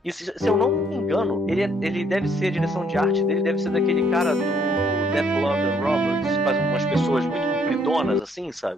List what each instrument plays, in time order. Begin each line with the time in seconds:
0.40 steel-string acoustic guitar G2 G3 D4 G4 B4
0.77 steel-string acoustic guitar G3
1.49 steel-string acoustic guitar B2
1.85 steel-string acoustic guitar C3
2.21 steel-string acoustic guitar D3
2.57 steel-string acoustic guitar E3 B4
2.94 steel-string acoustic guitar G3
3.67 cello B3, steel-string acoustic guitar G4
4.02 steel-string acoustic guitar A4
4.21 steel-string acoustic guitar B4
4.40 cello D4
4.76 steel-string acoustic guitar G2 B4
5.12 cello E4
5.49 cello D4
5.85 steel-string acoustic guitar B2, cello E4
6.21 steel-string acoustic guitar C3, cello D4
6.58 steel-string acoustic guitar D3
6.94 steel-string acoustic guitar E3 B4, cello B3
7.33 cello D4
7.69 cello C4
8.03 steel-string acoustic guitar G3, cello B3